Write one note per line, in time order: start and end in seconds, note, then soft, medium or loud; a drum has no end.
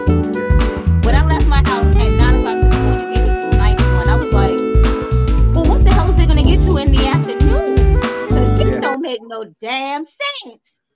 0.06 0.18 E2 loud
0.06 1.63 G3 medium
0.06 1.63 A3 medium
0.06 0.32 D4 medium
0.06 1.64 D4 medium
0.06 0.32 F#4 medium
0.06 1.64 F#4 medium
0.06 0.32 G4 medium
0.06 0.32 A4 loud
0.06 0.21 A4 medium
0.06 closed hi-hat medium
0.23 closed hi-hat medium
0.34 0.84 B4 medium
0.34 closed hi-hat medium
0.50 0.57 D2 medium
0.50 kick medium
0.50 closed hi-hat medium
0.60 0.77 D4 medium
0.60 0.77 F#4 medium
0.60 0.78 G4 medium
0.60 0.78 A4 medium
0.60 snare loud
0.60 clap medium
0.60 closed hi-hat medium
0.76 muted fretless electric bass stroke medium
0.76 closed hi-hat medium
0.86 0.98 E2 medium
0.86 closed hi-hat medium
1.03 1.15 D4 medium
1.03 1.15 F#4 medium
1.03 1.15 G4 medium
1.03 1.15 A4 medium
1.03 kick medium
1.03 snare medium
1.03 closed hi-hat medium
1.13 1.32 D2 loud
1.13 closed hi-hat medium
1.29 1.41 D4 medium
1.29 1.41 F#4 medium
1.29 1.42 G4 medium
1.29 1.42 A4 medium
1.29 closed hi-hat medium
1.40 kick loud
1.40 snare medium
1.40 closed hi-hat medium
1.56 1.63 D2 medium
1.56 closed hi-hat medium
1.66 2.20 G3 medium
1.66 2.18 A3 soft
1.66 2.20 D4 soft
1.66 2.20 G4 medium
1.66 1.92 G4 medium
1.66 snare loud
1.66 clap loud
1.66 closed hi-hat medium
1.82 1.90 D2 medium
1.82 closed hi-hat medium
1.93 2.04 G1 medium
1.93 2.49 A4 loud
1.93 kick loud
1.93 closed hi-hat medium
2.09 2.16 A1 medium
2.09 closed hi-hat medium
2.19 2.31 B1 loud
2.19 4.28 A3 medium
2.19 2.44 C4 medium
2.19 4.28 C4 medium
2.19 2.44 D#4 medium
2.19 4.29 D#4 medium
2.19 4.29 F#4 medium
2.19 2.44 A4 medium
2.19 2.45 B4 loud
2.19 kick loud
2.19 closed hi-hat medium
2.35 closed hi-hat medium
2.46 3.27 F#4 medium
2.46 closed hi-hat medium
2.62 2.70 A1 medium
2.62 kick medium
2.62 closed hi-hat medium
2.72 2.91 A1 medium
2.72 2.90 C4 medium
2.72 2.90 D#4 medium
2.72 2.90 A4 medium
2.72 2.90 B4 medium
2.72 snare loud
2.72 clap medium
2.72 closed hi-hat medium
2.89 closed hi-hat medium
2.99 closed hi-hat medium
3.15 3.27 C4 medium
3.15 3.27 D#4 medium
3.15 3.27 A4 medium
3.15 3.27 B4 medium
3.15 kick medium
3.15 snare medium
3.15 closed hi-hat medium
3.25 3.82 F#4 medium
3.25 closed hi-hat medium
3.42 3.54 C4 medium
3.42 3.54 D#4 medium
3.42 3.54 A4 medium
3.42 3.54 B4 medium
3.42 closed hi-hat medium
3.52 3.71 F#1 medium
3.52 kick medium
3.52 snare medium
3.52 closed hi-hat medium
3.68 closed hi-hat medium
3.79 3.97 B1 medium
3.79 4.24 B4 loud
3.79 snare loud
3.79 clap loud
3.79 closed hi-hat medium
3.95 closed hi-hat medium
4.05 4.17 B1 medium
4.05 4.23 C4 medium
4.05 4.23 D#4 medium
4.05 4.23 A4 medium
4.05 4.23 B4 medium
4.05 open hi-hat medium
4.22 5.92 A4 loud
4.22 closed hi-hat medium
4.31 4.43 B1 loud
4.31 5.62 A3 medium
4.31 4.57 C4 medium
4.31 5.62 C4 medium
4.31 4.57 D#4 medium
4.31 5.62 D#4 medium
4.31 5.63 F#4 medium
4.31 4.57 A4 medium
4.31 4.57 B4 loud
4.31 closed hi-hat medium
4.48 closed hi-hat medium
4.58 closed hi-hat medium
4.75 4.82 A1 medium
4.75 kick medium
4.75 closed hi-hat medium
4.85 5.02 C4 medium
4.85 5.02 D#4 medium
4.85 5.02 A4 medium
4.85 5.02 B4 medium
4.85 snare loud
4.85 clap medium
4.85 closed hi-hat medium
5.01 muted fretless electric bass stroke soft
5.01 closed hi-hat medium
5.11 5.23 B1 medium
5.11 open hi-hat medium
5.27 5.40 C4 medium
5.27 5.40 D#4 medium
5.27 5.40 A4 medium
5.27 5.40 B4 medium
5.27 kick medium
5.27 snare medium
5.27 closed hi-hat medium
5.38 5.57 A1 loud
5.38 closed hi-hat medium
5.54 5.66 C4 medium
5.54 5.66 D#4 medium
5.54 5.66 A4 medium
5.54 5.66 B4 medium
5.54 closed hi-hat soft
5.64 6.42 A3 medium
5.64 6.43 C4 medium
5.64 6.45 D#4 medium
5.64 6.45 F#4 medium
5.64 kick loud
5.64 snare medium
5.64 closed hi-hat medium
5.81 5.88 A1 medium
5.81 kick medium
5.81 closed hi-hat medium
5.91 6.03 F#1 medium
5.91 6.41 F#5 medium
5.91 snare loud
5.91 clap loud
5.91 closed hi-hat medium
6.07 kick medium
6.07 closed hi-hat medium
6.17 6.29 B1 medium
6.17 kick loud
6.17 closed hi-hat medium
6.34 6.41 C2 medium
6.34 6.43 C4 medium
6.34 6.46 D#4 medium
6.34 6.43 A4 medium
6.34 6.46 B4 medium
6.34 closed hi-hat medium
6.44 6.74 D2 loud
6.44 8.26 A3 medium
6.44 6.69 C4 medium
6.44 8.27 C4 medium
6.44 6.69 D4 medium
6.44 8.27 E4 medium
6.44 6.69 G4 medium
6.44 8.27 G4 medium
6.44 6.69 A4 loud
6.44 kick loud
6.44 closed hi-hat medium
6.44 crash medium
6.60 closed hi-hat medium
6.71 closed hi-hat medium
6.87 6.94 D2 medium
6.87 kick loud
6.87 closed hi-hat medium
6.97 7.15 C4 medium
6.97 7.15 D4 medium
6.97 7.15 G4 medium
6.97 7.15 A4 medium
6.97 7.27 A4 medium
6.97 muted fretless electric bass stroke soft
6.97 snare loud
6.97 clap medium
6.97 closed hi-hat medium
7.13 7.21 D3 loud
7.13 closed hi-hat medium
7.24 7.96 G4 medium
7.24 closed hi-hat medium
7.40 7.48 D2 medium
7.40 7.52 C4 medium
7.40 7.52 D4 medium
7.40 7.52 G4 medium
7.40 7.52 A4 medium
7.40 kick medium
7.40 snare medium
7.40 closed hi-hat medium
7.50 closed hi-hat medium
7.66 7.79 C4 medium
7.66 7.79 D4 medium
7.66 7.79 G4 medium
7.66 7.79 A4 medium
7.66 closed hi-hat medium
7.77 7.96 D2 medium
7.77 kick loud
7.77 snare medium
7.77 closed hi-hat medium
7.93 8.26 B4 medium
7.93 closed hi-hat medium
8.03 snare loud
8.03 clap loud
8.03 closed hi-hat medium
8.20 closed hi-hat medium
8.26 8.68 G1 medium
8.26 8.95 A3 medium
8.26 8.47 B3 medium
8.26 8.47 F#4 medium
8.26 8.47 G4 medium
8.26 8.33 G#4 medium
8.26 8.48 A4 medium
8.26 open hi-hat medium
8.31 8.95 B3 medium
8.31 8.95 D4 medium
8.31 8.57 A4 medium
8.31 8.95 F#5 medium
8.46 closed hi-hat medium
8.56 8.81 B3 medium
8.56 8.81 F#4 medium
8.56 8.82 G4 medium
8.56 8.82 A4 loud
8.56 8.70 A4 medium
8.56 closed hi-hat medium
8.73 closed hi-hat medium
8.83 8.95 B4 loud
8.83 closed hi-hat medium